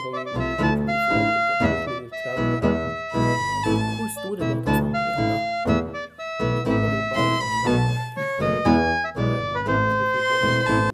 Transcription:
0.13 D5 E5
0.26 D5
0.34 C2 C3 F3 A3 C4 F4
0.40 E5
0.58 D2 D3 F3 A3 D4 E4
0.63 A5
0.88 F5
1.10 A1 D3 F3 A3 D4 E4
1.60 E2 B2 E3 G#3 B3 E4 E5
1.87 D5
2.12 E5
2.36 B1 B2 E3 G#3 B3 E4
2.61 E2 B2 E3 G#3 B3 E4 E5
3.12 B1 B2 E3 G#3 B3 E4 B5
3.38 G1
3.63 A1 E3 A3 C4 E4 A5
4.17 D5
4.39 E1 E3 A3 C4 E4 E5
4.65 D2 D3 A3 D4 E4 A5
4.94 F5
5.16 A1 D3 A3 D4 E4
5.66 E2 E3 A3 B3 E4 E5
5.94 D5
6.19 E5
6.39 B1 E3 A3 B3 E4
6.65 A1 E3 A3 C4 E4
6.69 E5
7.15 E1 E3 A3 C4 E4 C6
7.41 A1 B5
7.64 B1 B2 D#3 A3 B3 F#4 A5
8.17 C#5
8.39 F#1 B2 D#3 A3 B3 F#4 D#5
8.65 E2 B2 E3 G#3 B3 E4 G#5
9.04 E5
9.15 B1 B2 E3 G#3 B3 E4 D5
9.40 G1
9.55 B4
9.65 A1 E3 A3 C4 E4 C5
10.16 C6
10.41 E1 E3 A3 C4 E4
10.66 A1 E3 A3 C4 E4 A5

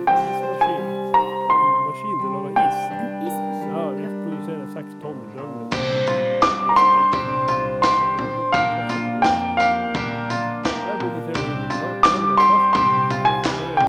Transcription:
0.07 C3 G3 D4 C5 G5
0.43 C5
0.61 G#5
0.77 G3
1.14 C5 A#5
1.48 C3 C6
2.19 G3
2.56 D4 G5
2.90 G2 D4
3.26 A#4
3.61 G3
3.97 D4
4.32 D3
5.02 G#2
5.38 A#2
5.71 C2 C3 G3 C4 D4 G4 C5, kick, floor tom, crash, tambourine
6.07 F4, floor tom, tambourine
6.41 G2 G3 C4 D4 C5 D6, kick, snare, tambourine
6.69 A#5
6.76 D4 G4 C5 C6, tambourine
6.81 C4
7.12 C2 C3 G3 C4 D4 G4 C5, kick, floor tom, tambourine
7.48 F4, floor tom, tambourine
7.82 G3 C4 D4 G4 C5 C6, kick, snare, tambourine
8.17 C4 D4 C5, floor tom
8.52 A#1 A#2 D3 F3 A#3 D4 G4 A#4 F5, kick, floor tom, tambourine
8.89 F4, floor tom, tambourine
9.22 F2 F3 A#3 D4 G5, kick, snare, tambourine
9.26 A#4
9.57 A#3 D4 G4 A#4 F5, tambourine
9.62 F3
9.94 A#1 A#2 D3 F3 A#3 D4 G4 A#4, kick, floor tom, tambourine
10.30 F4, floor tom, tambourine
10.63 F3 A#3 D4 G4 A#4, kick, snare, tambourine
11.00 floor tom
11.34 C2 C3 G3 C4 D4 G4, kick, floor tom, tambourine
11.70 F4, floor tom, tambourine
12.03 G2 G3 C4 D4 G4 D6, kick, snare, clap, tambourine
12.37 D4 G4 C6
12.42 C4
12.73 C2 C3 G3 C4 D4 G4 C6, kick, floor tom, tambourine
13.10 F4, floor tom, tambourine
13.25 G#5
13.44 G3 C4 D4, kick, snare, clap, tambourine
13.77 G4 G5, floor tom
13.82 D4

